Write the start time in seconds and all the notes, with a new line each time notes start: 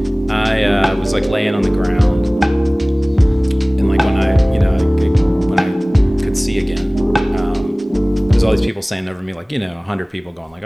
Already playing: F1 G#3 C4 D4 F4 G4
0.05 shaker
0.28 shaker
0.45 closed hi-hat, shaker
0.63 G#3 C4 D4
0.67 F4 G4
0.84 cross-stick, shaker
1.05 A#4 D5, shaker
1.22 G#4 C5, closed hi-hat, shaker
1.45 F4 G#4
1.58 G1 G3 A#3 D4
1.62 F4 A4, shaker
1.84 shaker
1.98 A#1 G3 A#3 D4, kick, closed hi-hat, shaker
2.02 F4 C5
2.25 shaker
2.37 C#2 G#3 C#4 D#4
2.41 F4 A4, cross-stick, shaker
2.49 A#4
2.65 shaker
2.80 C#2, closed hi-hat, shaker
3.02 shaker
3.16 C2 G3 C4 D4, kick, shaker
3.20 E4 A4
3.44 shaker
3.61 closed hi-hat, shaker
3.78 G3 C4 D4
3.83 E4 G4
3.98 E5 G5, cross-stick, shaker
4.21 C5 E5, shaker
4.36 A4 C5, kick, closed hi-hat, shaker
4.60 F#4 A4, kick
4.74 D2 F#3 C4 D4
4.79 E4 A4, shaker
5.00 shaker
5.14 A1 F3 C4 D4, kick, closed hi-hat, shaker
5.18 F#3 E4 A4
5.41 shaker
5.57 cross-stick, shaker
5.81 shaker
5.92 F1 G#3 C4 D4, kick, closed hi-hat, shaker
5.97 F4 G4
6.18 shaker
6.36 shaker
6.59 shaker
6.77 closed hi-hat, shaker
6.94 G#3 C4 D4, shaker
6.99 F4 G4
7.07 G#4
7.15 cross-stick, shaker
7.37 shaker
7.55 closed hi-hat, shaker
7.79 shaker
7.90 G1 G3 A#3 D4
7.94 F4 A4, shaker
8.16 shaker
8.29 A#1 G3 A#3 D4, kick, closed hi-hat, shaker
8.34 F4 A#4